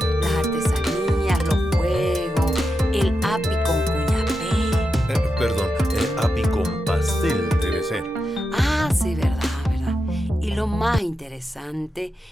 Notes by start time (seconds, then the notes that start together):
Already playing: D6
0.01 D2 D3 G4 A4 A#4 D5 G5, closed hi-hat
0.22 G3 G4, open hi-hat
0.44 A#3 A4, closed hi-hat
0.65 D2 D4, kick, closed hi-hat
0.76 G4, closed hi-hat
0.86 A#4 D5, snare, clap, closed hi-hat
1.08 D2 D4, kick, cross-stick
1.29 D2 A#3, kick, closed hi-hat
1.35 closed hi-hat
1.40 cross-stick, closed hi-hat
1.46 closed hi-hat
1.51 D2 G3 G4, kick, closed hi-hat
1.72 D2 D3 C5 D5 F5 A5, kick, closed hi-hat
1.94 D3 F3 A#4
2.05 D2
2.15 A4, closed hi-hat
2.37 D2 C4, kick, closed hi-hat
2.42 closed hi-hat
2.47 A#4, closed hi-hat
2.53 closed hi-hat
2.57 D4 C5, snare, clap, closed hi-hat
2.79 D2 C4 A4, kick, closed hi-hat
3.01 D2 A3, kick, closed hi-hat
3.22 F3 A#4, closed hi-hat
3.44 D2 A4 E5 E6, closed hi-hat
3.65 C3 G4, open hi-hat
3.87 E3 A4, closed hi-hat
4.08 D2 A3, kick, closed hi-hat
4.19 A#4
4.29 C4, snare, clap, closed hi-hat
4.40 A#4
4.51 D2 A3, kick
4.62 A4
4.72 D2 E3 E5, kick, closed hi-hat
4.93 A2 C3, kick, snare, closed hi-hat
5.15 D2 D3 C5 D5 F5 D6, kick, closed hi-hat
5.37 F3 A#4
5.47 E2
5.58 A4, closed hi-hat
5.63 D2
5.79 D2 C4, kick, closed hi-hat
5.85 closed hi-hat
5.90 A#4, closed hi-hat
5.95 closed hi-hat
6.00 D3 D4 C5, snare, clap, closed hi-hat
6.22 D2 C4 A4, kick, closed hi-hat
6.44 D2 A3, kick, closed hi-hat
6.65 F3 A#4, closed hi-hat
6.87 D2 D3 G4 A4 A#4 D5 G5 D6, closed hi-hat
7.08 G3 G4, open hi-hat
7.30 A#3 A4, closed hi-hat
7.51 D2 D4, kick, closed hi-hat
7.62 G4, closed hi-hat
7.72 A#4 D5
7.94 D4
8.15 A#3
8.36 G3 G4
8.58 D2 D3, kick
8.79 D3 F3
8.90 D2, kick
9.01 A3
9.22 D2 C4, kick
9.43 D4, snare, clap
9.65 D2 C4, kick
9.87 A3
10.08 F3
10.29 D2
10.51 C3
10.72 E3
10.94 D2 A3, kick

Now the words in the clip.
las artesanías, los juegos, el api con cuñapé. Eh, perdón, eh, api con pastel debe ser. Ah, sí, verdad, verdad. Y lo más interesante